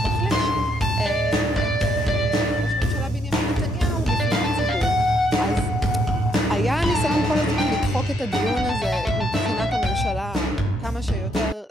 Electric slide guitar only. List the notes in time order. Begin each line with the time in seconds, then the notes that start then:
Already playing: A5
0.32 C6
0.82 A5
1.06 D5
1.57 D5
2.09 D5
4.09 A5
4.20 D5
4.32 F5
4.44 A5
4.59 D5
4.69 F5
4.83 F#5
6.84 B5
6.96 A5
7.58 G5
8.33 F#5
8.46 G5
8.56 F#5
8.69 A5
8.82 E5
8.92 A5
9.05 E5
9.20 A5
9.34 E5
9.46 A5
9.60 E5
9.72 F#5
9.86 G5